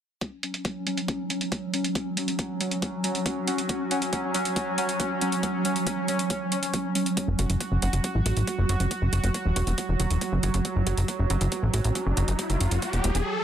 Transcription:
0.21 F#3 C#4, kick, closed hi-hat
0.43 closed hi-hat
0.54 closed hi-hat
0.65 kick, closed hi-hat
0.87 closed hi-hat
0.98 closed hi-hat
1.08 kick, closed hi-hat
1.30 closed hi-hat
1.41 closed hi-hat
1.52 kick, closed hi-hat
1.74 closed hi-hat
1.84 closed hi-hat
1.95 kick, closed hi-hat
2.17 closed hi-hat
2.28 closed hi-hat
2.39 kick, closed hi-hat
2.61 closed hi-hat
2.71 closed hi-hat
2.82 kick, closed hi-hat
3.04 closed hi-hat
3.15 closed hi-hat
3.26 kick, closed hi-hat
3.48 closed hi-hat
3.58 closed hi-hat
3.69 kick, closed hi-hat
3.91 closed hi-hat
4.02 closed hi-hat
4.13 kick, closed hi-hat
4.34 closed hi-hat
4.45 closed hi-hat
4.56 kick, closed hi-hat
4.78 closed hi-hat
4.89 closed hi-hat
5.00 kick, closed hi-hat
5.21 closed hi-hat
5.32 closed hi-hat
5.43 kick, closed hi-hat
5.65 closed hi-hat
5.76 closed hi-hat
5.87 kick, closed hi-hat
6.08 closed hi-hat
6.19 closed hi-hat
6.30 kick, closed hi-hat
6.52 closed hi-hat
6.63 closed hi-hat
6.74 kick, closed hi-hat
6.95 closed hi-hat
7.06 closed hi-hat
7.17 F#4, kick, closed hi-hat
7.28 F#1
7.39 F#1, closed hi-hat
7.50 F#1, closed hi-hat
7.61 kick, closed hi-hat
7.71 F#1
7.82 F#1, closed hi-hat
7.93 F#1, closed hi-hat
8.04 kick, closed hi-hat
8.15 A1
8.26 A1, closed hi-hat
8.37 A1, closed hi-hat
8.47 kick, closed hi-hat
8.58 F#1
8.69 F#1, closed hi-hat
8.80 F#1, closed hi-hat
8.91 kick, closed hi-hat
9.02 F#1
9.13 F#1, closed hi-hat
9.23 F#1, closed hi-hat
9.34 kick, closed hi-hat
9.45 E1
9.56 E1, closed hi-hat
9.67 E1, closed hi-hat
9.78 kick, closed hi-hat
9.89 E1
10.00 E1, closed hi-hat
10.10 E1, closed hi-hat
10.21 kick, closed hi-hat
10.32 F#1
10.43 F#1, closed hi-hat
10.54 F#1, closed hi-hat
10.65 kick, closed hi-hat, riser
10.76 F#1
10.87 F#1, closed hi-hat
10.97 F#1, closed hi-hat
11.08 kick, closed hi-hat
11.19 F#1
11.30 F#1, closed hi-hat
11.41 F#1, closed hi-hat
11.52 kick, closed hi-hat
11.63 A1
11.74 A1, closed hi-hat
11.84 A1, closed hi-hat
11.95 kick, closed hi-hat
12.06 F#1
12.17 F#1, closed hi-hat
12.28 F#1, closed hi-hat
12.39 kick, closed hi-hat
12.50 F#1, closed hi-hat
12.61 F#1, closed hi-hat
12.71 F#1, closed hi-hat
12.82 kick, closed hi-hat
12.93 E1, closed hi-hat
13.04 E1, closed hi-hat
13.15 E1, closed hi-hat

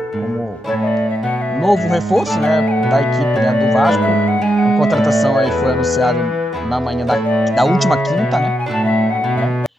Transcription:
Already playing: C#4 E4 A4
0.13 G#2
0.64 C#4 E4 A4 C#5
0.69 A2
0.82 D#5
0.87 D5
1.10 E5
1.23 B2 F#5
1.37 F#5
1.42 E5
1.63 D5
1.75 G#2 E5
1.89 F#5
2.15 G#5
2.26 A2 D4 A4 A5
2.30 A2
2.42 E5 F#5
2.68 F#5 G#5
2.83 B2
2.95 E5
3.21 D5
3.36 A2 C#5
3.49 D#5
3.53 D5
3.75 C#5
3.85 D4 E4 B4 D5
3.89 G#2
4.02 E5
4.28 F#5
4.41 G#3 G#5
4.54 F#5 G#5
4.81 E5
4.90 C#4 E4 A4 D5
4.95 A2
5.34 C#5
5.44 B3 E4 A4 B4
5.48 E2
6.02 E3
6.53 E2 B3 E4 G#4
6.57 E2
7.07 A2 C#4 E4 A4 C#5
7.11 A2
7.24 D5
7.53 E5
7.64 C#3 F#5
7.80 E5
8.07 D5
8.18 B2 E5
8.33 F#5
8.59 G#5
8.66 D4 F#4 A4
8.70 A2 A5
8.85 E5
9.11 F#5
9.24 B2
9.37 E5

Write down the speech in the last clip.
Como novo reforço, né, da equipe, né, do Vasco. A contratação aí foi anunciado na manhã da, da última quinta, né, né?